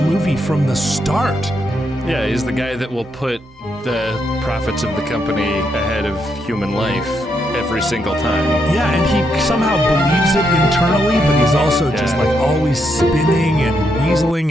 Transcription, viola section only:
0.00 0.82 C4 medium
0.85 1.65 B3 medium
1.69 3.11 C4 soft
3.62 3.86 G#4 medium
3.89 4.15 A#4 soft
4.15 4.66 C5 medium
4.67 4.93 D#5 medium
4.94 6.50 D5 medium
6.76 6.99 A#4 medium
7.01 7.27 C5 medium
7.26 7.77 D5 medium
7.77 7.85 F5 medium
8.03 8.79 D#5 medium
8.81 9.07 D5 medium
9.06 9.33 C5 medium
9.32 9.58 D5 medium
9.58 9.96 D#5 medium
9.98 10.11 F5 medium
10.09 10.36 G5 medium
10.36 10.87 F5 medium
10.88 11.15 D#5 medium
11.14 11.54 D5 medium
11.54 11.67 D#5 medium
11.66 11.74 D5 medium
11.92 12.71 C5 medium
12.99 13.07 F4 medium
13.26 13.34 G4 medium
13.53 13.93 A4 medium
13.95 14.09 A#4 medium
14.07 14.15 C5 medium

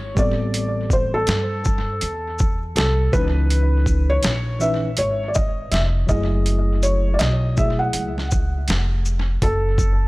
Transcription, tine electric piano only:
0.15 1.36 G3 medium
0.15 1.36 B3 medium
0.15 1.37 C4 medium
0.15 1.37 A4 medium
3.12 4.32 E3 medium
3.12 4.33 C#4 medium
3.12 4.33 D#4 medium
3.12 4.34 B4 medium
4.60 4.88 E3 medium
4.60 4.89 C#4 medium
4.60 4.89 D#4 medium
4.60 4.90 B4 medium
6.07 7.28 F#3 medium
6.07 7.29 A3 medium
6.07 7.29 E4 medium
6.07 7.30 G#4 medium
7.55 8.11 F#3 medium
7.55 8.12 A3 medium
7.55 8.12 E4 medium
7.55 8.13 G#4 medium

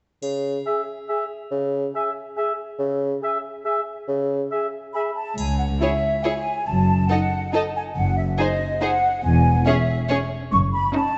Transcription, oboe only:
0.66 0.82 E5 soft
1.09 1.24 E5 soft
1.95 2.11 E5 soft
2.37 2.53 E5 soft
3.23 3.39 E5 soft
3.65 3.81 E5 soft
4.51 4.67 E5 soft
4.96 5.11 E5 soft

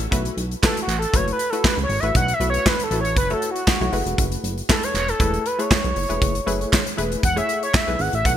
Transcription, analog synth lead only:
0.65 0.80 A4 medium
0.82 0.97 F#4 medium
0.99 1.17 A4 medium
1.15 1.31 C#5 medium
1.32 1.51 B4 medium
1.50 1.66 A4 medium
1.67 1.74 B4 medium
1.83 2.01 C#5 loud
2.00 2.16 E5 medium
2.17 2.35 F#5 loud
2.33 2.49 E5 loud
2.50 2.69 C#5 loud
2.67 2.83 B4 loud
2.84 2.99 A4 medium
3.00 3.16 C#5 loud
3.17 3.33 B4 loud
3.34 3.49 A4 medium
3.51 4.23 F#4 medium
4.70 4.85 A4 medium
4.84 4.95 C#5 medium
4.95 5.10 C#5 loud
5.09 5.48 A4 loud
5.46 5.61 B4 loud
5.60 6.87 C#5 loud
7.24 7.36 F#5 loud
7.38 7.61 E5 loud
7.63 7.77 C#5 medium
7.75 8.02 E5 medium
8.01 8.14 F#5 medium
8.15 8.25 E5 medium
8.26 8.32 F#5 loud

